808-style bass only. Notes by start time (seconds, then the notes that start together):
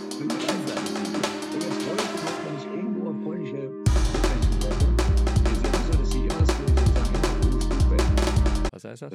Already playing: F1
0.67 C2
0.86 F1
1.42 F1
1.80 A#1
3.86 F1
4.43 F1
4.80 A#1
5.36 F1
5.93 F1
6.68 C2
6.86 F1
7.42 F1
7.80 A#1
8.36 F1